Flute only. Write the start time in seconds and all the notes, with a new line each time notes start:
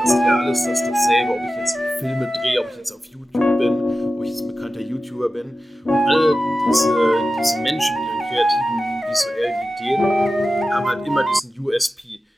0.08 G#5
0.36 F#5
0.65 E5
0.92 G#5
1.20 F#5
1.48 E5
1.75 D5
2.03 E5
5.90 G#5
6.14 C#6
6.32 B5
6.73 C#6
6.96 C6
7.13 A#5
7.38 F5
7.56 F#5
7.79 G#5
7.96 A#5
8.20 F#5
8.37 G#5
8.61 A#5
8.79 F#5
9.02 D#5
9.20 C#5
9.44 F5
9.62 F#5
9.86 G5
10.26 D#5
10.44 F5
10.62 A#5
10.67 G#5
10.84 C6
11.08 A#5
11.26 C6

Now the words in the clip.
Das ist ja alles das, dasselbe, ob ich jetzt Filme drehe, ob ich jetzt auf YouTube bin, ob ich jetzt ein bekannter YouTuber bin. Und alle diese, diese Menschen mit ihren kreativen visuellen Ideen haben halt immer diesen USP.